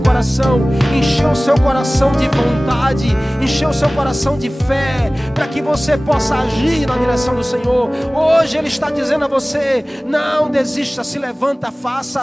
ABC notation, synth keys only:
X:1
M:4/4
L:1/16
Q:1/4=79
K:Cdor
V:1 name="Synth keys"
z2 [E,B,CDG]3 [E,B,CDG]4 [E,B,CDG]3 [E,B,CGd]3 [E,B,CDG] | z2 [E,B,CDG]3 [E,B,CDG]4 [E,B,CDG]3 [E,B,CDG]3 [E,B,CDG] | z2 [B,,F,CDA]3 [B,,F,CDA]4 [F,B,CDA]3 [F,B,CDA]3 [F,B,CDA] | z2 [F,B,CDA]3 [F,B,CDA]4 [F,B,CDA]3 [F,B,CDA]3 [F,B,CDA] |]